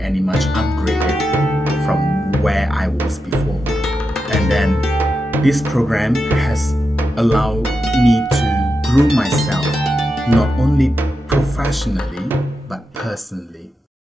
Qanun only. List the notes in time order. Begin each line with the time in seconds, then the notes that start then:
Already playing: D4
0.36 D4
0.55 D#4
0.87 F#4
1.09 G4
1.20 A4
1.70 G4
3.69 A4
3.84 A#4
4.16 C5
4.28 A4
4.33 A#4
4.51 A4
4.83 G4
6.15 A4
7.66 F#5
7.83 D#5 F#5
7.93 F#5
8.32 G5
8.84 A#5
9.10 A5
9.25 A#5
9.38 C6
9.52 A#5
9.63 A5
9.74 G5
9.86 F#5
9.98 D5
10.17 D4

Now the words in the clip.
any much upgraded from where I was before. And then this program has allowed me to groom myself not only professionally but personally.